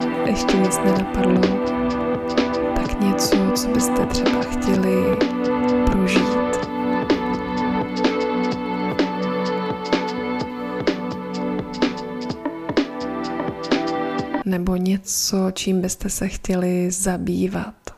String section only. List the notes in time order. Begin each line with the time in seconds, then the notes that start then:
Already playing: E3 B3 D4 G4
4.74 F#3
4.93 A4
12.30 E3
12.65 B3
12.72 D4
12.89 G4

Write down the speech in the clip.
ještě nic nenapadlo, tak něco, co byste třeba chtěli prožít. Nebo něco, čím byste se chtěli zabývat,